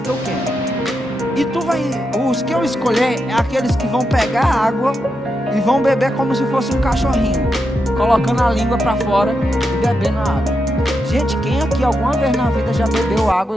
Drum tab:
HH |x---x---x---x---x-----x-------x-|x---x---x---x---------x-x---x---|x---x---x---x---x-----x-------x-|--------------------------------|
CP |----------------x---------------|------------------------x-------|----------------x---------------|--------------------------------|
SD |----------------o---------------|------------------------o-------|----------------o---------------|--------------------------------|
BD |--------------------------------|--------------------------------|o-----o-------o-----o-----------|--------------------------------|

HH |x---x---x---x---x-----x-------x-|x---x---x---x---------x-x---x---|x---x---x---x---x-----x-------x-|x---x---x---x---------xxxx--o---|
CP |----------------x---------------|------------------------x-------|----------------x---------------|------------------------x-------|
SD |----------------o---------------|------------r-----------o-------|----------------o---------------|------------r-----------o---o---|
BD |--------------------------------|--------------------------------|--------------------------------|--------------------------------|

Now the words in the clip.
que eu quero. E tu vai, os que eu escolher é aqueles que vão pegar água e vão beber como se fosse um cachorrinho, colocando a língua para fora e bebendo a água. Gente, quem aqui alguma vez na vida já bebeu água